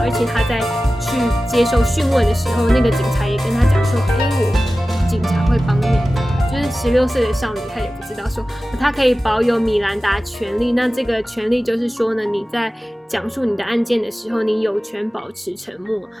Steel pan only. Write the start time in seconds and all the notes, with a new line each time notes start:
Already playing: F4 D5
0.13 A4 F5
0.37 C5 A5
0.60 A4 F5
0.68 F5
0.76 F5
0.82 F5
0.90 F5
0.98 F5
1.06 F5
1.12 F5
1.20 F5
1.27 F5
1.35 F5
1.42 F5
1.50 F5
1.58 F5
1.67 F5
1.73 F5
1.81 F5
2.70 G4 E5
2.92 E4 C5
3.63 E4 C5
3.75 G4 E5
4.09 A#4 G5
4.20 D5 A#5
4.55 C5 A5
6.41 F5
6.64 D5
6.86 D5
7.21 C5
7.33 D5
7.57 D5
7.80 F5
8.01 G5
10.11 F5
10.34 D#5
10.93 D#5
11.04 F5
11.52 D#5
11.99 F5
12.45 G5
12.93 A5